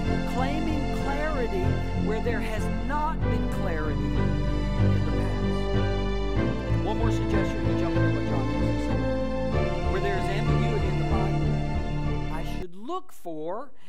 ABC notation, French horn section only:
X:1
M:5/4
L:1/8
Q:1/4=95
K:Am
V:1 name="French horn section"
C8 z2 | D6 G4 | E6 D2 C2 | F4 E2 D4 |]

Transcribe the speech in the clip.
claiming clarity where there has not been clarity in the past. One more suggestion, we'll jump into what John has to say. Where there is ambiguity in the Bible, I should look for